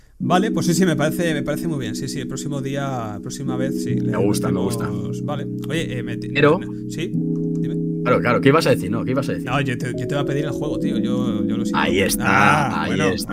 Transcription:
0.20 F#3 B3
0.25 D#4 E4
0.29 G#4
3.45 F#3 B3 D#4 E4
3.50 G#4
3.89 B2 F#3 A3
3.94 C#4 D#4 G#4
7.13 E3 B3
7.17 C#4 D#4
7.21 G#4
9.94 F#4 D#5
10.17 E4 C#5
10.63 D#4 B4
10.82 F#3 A3
10.86 C#4 E4
10.91 G#3

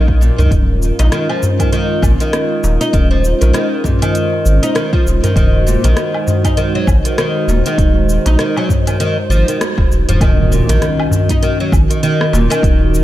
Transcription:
Already playing: A#1 D#3 F#3 C#4 D#4 A#4 F5
0.08 kick
0.21 A#2, cabasa
0.38 C#2 D#3, darbuka dum, cabasa
0.51 D#1 G#3 C#4 F4, kick, closed hi-hat, cabasa
0.82 cabasa
0.99 A#1 D#4, closed hi-hat, darbuka ka, darbuka tek, cabasa
1.12 D#3, cross-stick, closed hi-hat, cabasa
1.29 F3, low woodblock
1.43 darbuka dum, cabasa
1.60 D#3, kick, closed hi-hat, cabasa, low woodblock
1.72 D#3, closed hi-hat, cabasa
2.02 G#1 A#2, kick, cabasa, low woodblock
2.20 D#3, closed hi-hat, cabasa
2.33 cross-stick, closed hi-hat, cabasa
2.64 D#1, darbuka tek, cabasa
2.81 D#4, closed hi-hat, cabasa
2.93 D#1 D#3 C5, kick, closed hi-hat, cabasa
3.11 F3, darbuka ka
3.24 cabasa
3.41 A#1 D#3, closed hi-hat, darbuka tek, cabasa
3.53 D#3, cross-stick, closed hi-hat, cabasa
3.84 A#2, kick, darbuka ka, darbuka dum, cabasa
4.02 D#3, closed hi-hat, cabasa, low woodblock
4.15 closed hi-hat, cabasa
4.32 darbuka tek
4.46 G#1, cabasa
4.63 D#4, closed hi-hat, cabasa
4.75 D#3, cross-stick, closed hi-hat, cabasa
4.93 F3, kick
5.06 D#1, cabasa
5.23 D#3, closed hi-hat, darbuka dum, cabasa
5.35 D#1 D#3 G#3 D#4 F#4, kick, closed hi-hat, cabasa
5.67 A#2, cabasa
5.84 A#1 D#3, closed hi-hat, darbuka ka, darbuka tek, cabasa
5.97 cross-stick, closed hi-hat, cabasa
6.14 low woodblock
6.28 darbuka dum, cabasa
6.44 D#4, kick, closed hi-hat, cabasa, low woodblock
6.57 D#3, closed hi-hat, cabasa
6.75 F#3
6.87 G#1, kick, cabasa, low woodblock
7.05 D#3, closed hi-hat, cabasa
7.18 D#3, cross-stick, closed hi-hat, cabasa
7.48 D#1 A#2, darbuka tek, cabasa
7.66 D#3, closed hi-hat, cabasa
7.78 D#1, kick, closed hi-hat, cabasa
7.96 darbuka ka
8.09 cabasa
8.26 A#1 D#4, closed hi-hat, darbuka ka, darbuka tek, cabasa
8.39 D#3, cross-stick, closed hi-hat, cabasa
8.56 F#3, darbuka tek, low woodblock
8.69 kick, darbuka ka, darbuka dum, cabasa
8.87 D#3, closed hi-hat, darbuka ka, cabasa, low woodblock
9.00 D#3, closed hi-hat, cabasa
9.17 darbuka tek
9.30 G#1 F3, cabasa
9.48 D#3, closed hi-hat, cabasa
9.61 cross-stick, closed hi-hat, cabasa
9.78 D#1, kick, cross-stick
9.91 D#1, cabasa
10.09 D#1 F3, closed hi-hat, darbuka dum, cabasa
10.20 D#1 D#3 C#4 F#4 A#4, kick, closed hi-hat, impact, cabasa, low woodblock
10.52 A#2, cabasa
10.69 A#1 D#3, closed hi-hat, darbuka ka, darbuka tek, cabasa
10.82 cross-stick, closed hi-hat, cabasa
11.00 low woodblock
11.11 darbuka dum, cabasa
11.29 D#4, kick, closed hi-hat, cabasa
11.43 D#3, closed hi-hat, cabasa
11.60 F#3
11.72 G#1, kick, cabasa, low woodblock
11.90 D#3, closed hi-hat, cabasa
12.03 D#3, closed hi-hat, cabasa
12.21 cross-stick
12.33 D#1 A#2, darbuka tek, cabasa
12.50 D#3, closed hi-hat, cabasa, low woodblock
12.63 D#1, kick, closed hi-hat, cabasa
12.81 darbuka ka
12.95 cabasa

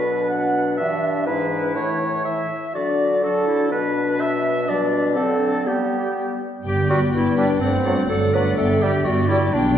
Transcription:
Already playing: B2 F#3 D4 B4
0.30 F#5
0.77 G2 E3 E5
1.27 G#2 E3 D4 E4 B4
1.75 A2 E3 E4 C#5
2.25 E3 E4 E5
2.74 D3 F#3 D4 F#4 D5
3.23 F#3 D4 F#4 A4
3.47 E4
3.71 B2 F#3 D4 B4
4.21 E5
4.67 B2 G3 D4 D5
5.15 D3 F#3 C4 A4
5.65 G3 B3 G4
6.65 G1 G2 G3 B3 G4 D5 G5
6.89 G3 B3 F#4 B4 D5 G5
7.13 G1 G2 B3 E4 B4 D5 G5
7.37 G3 B3 D4 B4 D5 G5
7.60 G1 G2 F#3 A3 C4 D4 C5 D5 F#5
7.85 F#3 A3 D5 F#5
8.09 G1 G2 A3 A4 D5 F#5
8.34 F#3 A3 B4 D5 F#5
8.57 G1 G2 G3 B3 A4 D5 E5 G5
8.81 G3 B3 G4 D5 G5
9.05 G1 G2 B3 F#4 D5 G5
9.28 G3 B3 E4 D5 G5
9.53 B1 B2 B3 D4 D5 G5

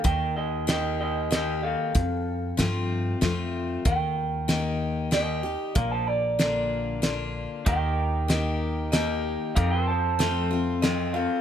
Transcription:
0.04 D#2 D#3 A#4 G5, kick, closed hi-hat
0.36 G4 D#5
0.67 D#3 A#3 D#4 G4 D#5, snare, closed hi-hat
1.01 G4 D#5
1.31 D#3 A#3 D#4 G4 D#5, snare, closed hi-hat
1.63 A4 F5
1.95 F2, kick, closed hi-hat
2.57 G2 F3 A3 C4 F4, snare, closed hi-hat
3.21 F2 F3 A3 C4 F4, snare, closed hi-hat
3.85 D#2 D#3 A#4 G5, kick, closed hi-hat
4.48 D#3 A#3 D#4 G4, snare, closed hi-hat
5.11 D#3 A#3 D#4 G4 D#5, snare, closed hi-hat
5.43 D#4 G4
5.75 A#1 A#2 A#4 F5, kick, closed hi-hat
5.91 C5 A5
6.07 D5 A#5
6.39 D3 A#3 D4 F4, snare, closed hi-hat
7.02 D3 A#3 D4 F4, snare, closed hi-hat
7.66 D#2 D#3 D#4 G4 A#4 G5, kick, closed hi-hat
8.28 D#3 A#3 D#4 G4, snare, closed hi-hat
8.92 D#3 A#3 D#4 G4 D#5, snare, closed hi-hat
9.55 F2 D#4 G4 A4 A#4 F5, kick, closed hi-hat
9.71 A#4 G5
9.81 F4 A4 C5
9.87 C5 A5
10.19 F3 A3 C4 F4, snare, closed hi-hat
10.51 C4 F4
10.82 F3 A3 C4 F4 A4 D#5, snare, closed hi-hat
11.13 C4 F4 A4 F5

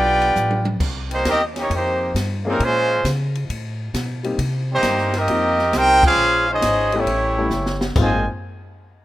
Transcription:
Already playing: B1 B3 D4 F4 G4 B4 D5 G5
0.22 ride
0.36 A1, hi-hat pedal, high tom
0.51 high tom
0.65 high tom
0.80 C2, kick, crash
1.09 D#3 G3 A#3 C4 D#4 C5, ride
1.13 G4
1.24 D#2 G3 A#3 D#4 G4 A#4, kick, snare, hi-hat pedal, ride
1.28 C4 D#5
1.54 C#4, snare, ride
1.59 A#3 D#4 G4 C#5
1.70 F2 C3 D#3 C4 G4, kick, ride
1.74 A#3 D#4 C5
2.15 G2, kick, snare, hi-hat pedal, ride
2.44 C3 D#3 A#3 C4 C#4 F4 G#4
2.48 G3 D#4 A#4
2.59 A#2 F3 G#3 C#4 C5, kick, ride
2.63 G#3 C#4 F4
3.04 C#3, kick, snare, hi-hat pedal, ride
3.35 ride
3.49 A2, kick, ride
3.94 B2, kick, snare, hi-hat pedal, ride
4.23 G3 A#3 C4 D#4 G4, ride
4.38 C3, kick, ride
4.71 D#3 G3 A#3 C4 D#4 G4 C5
4.83 G2, kick, snare, hi-hat pedal, ride
4.98 snare
5.13 A#3 C4 D#4 G4 A#4, snare, ride
5.17 D#5
5.28 F2 G3 A#3 C4 D#4 F4, kick, ride
5.59 snare
5.73 C2 C4 D#4 G4 A#4 C5 G5, kick, snare, hi-hat pedal, ride
6.03 G#3 C#4 F4 G#4 C5 F5, kick, crash
6.16 A#1
6.48 F3 G#3 C#4 D#4 C5 D#5
6.53 G#4
6.62 G#1, kick, snare, hi-hat pedal, ride
6.92 E3 G3 A3 B3 C#4 E4, ride
6.97 A3 E4 G4 C#5
7.06 A1, kick, ride
7.37 G3 A3 B3 C#4 E4
7.50 F#1, snare, hi-hat pedal
7.66 snare
7.81 snare
7.96 G#1 G#2 D#3 F3 G#3 A#3 C4 D#4 F4 C5 D#5 G#5, kick, floor tom, china

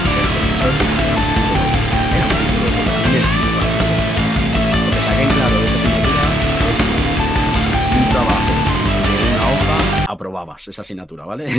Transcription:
0.05 D1 D2 A2 D3 D5, kick, crash, china
0.24 D1 D2 A2 D3 E5, kick
0.41 D1 D2 A2 D3, kick, china
0.61 D1 D2 A2 D3 F5, kick
0.80 D1 D2 A2 D3, kick, snare, china
0.99 D2 A2 D3 E5, kick
1.17 D1 D2 A2 D3 A5, kick, china
1.36 F1 D2 A2 D3, kick
1.54 D1 D2 A2 D3 G5, kick, china
1.74 D2 A2 D3 F5, kick
1.92 D1 D2 A2 D3 G5, kick, china
2.11 D1 D2 A2 D3, kick
2.30 D1 D2 A2 D3 F5, kick, snare, china
2.49 D2 A2 D3, kick
2.67 D1 D2 A2 D3, kick, china
2.86 A1 A2 E3 A3 E5, kick
3.04 A1 A2 E3 A3 C5, kick, crash, china
3.23 A1 A2 E3 A3 D5, kick
3.43 A1 A2 E3 A3, kick, china
3.53 D5
3.61 A1 A2 E3 A3 E5, kick
3.80 A1 A2 E3 A3, kick, snare, china
3.99 A2 E3 A3, kick
4.17 A1 A2 E3 A3 F5, kick, china
4.36 C2 A2 E3 A3, kick
4.54 A1 A2 E3 A3 E5, kick, china
4.73 A2 E3 A3 D5, kick
4.92 A1 A2 E3 A3 E5, kick, china
5.10 A1 A2 E3 A3, kick
5.28 A1 A2 E3 A3 D5, kick, snare, china
5.48 A2 E3 A3, kick
5.67 A1 A2 E3 A3, kick, china
5.86 E1 A2 E3 A3 E5, kick
6.04 D1 D2 A2 D3 D5, kick, crash, china
6.23 D1 D2 A2 D3 E5, kick
6.40 D1 D2 A2 D3, kick, china
6.59 D1 D2 A2 D3 F5, kick
6.78 D1 D2 A2 D3, kick, snare, china
6.98 D2 A2 D3, kick
7.15 D1 D2 A2 D3, kick, china
7.19 A5
7.34 F1 D2 A2 D3 A5, kick
7.51 D1 D2 A2 D3, kick, china
7.56 F5
7.66 F5
7.71 D2 A2 D3 G5, kick
7.90 D1 D2 A2 D3, kick, china
8.10 D1 D2 A2 D3 A5, kick
8.28 D1 D2 A2 D3, kick, snare, china
8.48 D2 A2 D3, kick
8.65 F#1 D2 A2 D3 C6, kick, china
8.85 G1 G2 D3 G3 E5, kick
9.04 G1 G2 D3 G3 D5, kick, crash, china
9.22 G1 G2 D3 G3 E5, kick
9.40 G1 G2 D3 G3, kick, china
9.61 G1 G2 D3 G3 F5, kick
9.77 G1 G2 D3 G3, kick, snare, china
9.93 G5
9.97 G2 D3 G3, kick

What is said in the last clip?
El Sí. profesor era un puto loco. Era un puto loco, pero a mí me flipaba, te lo juro. Lo que saqué en claro de esa asignatura es que un trabajo de una hoja aprobabas esa asignatura, ¿vale?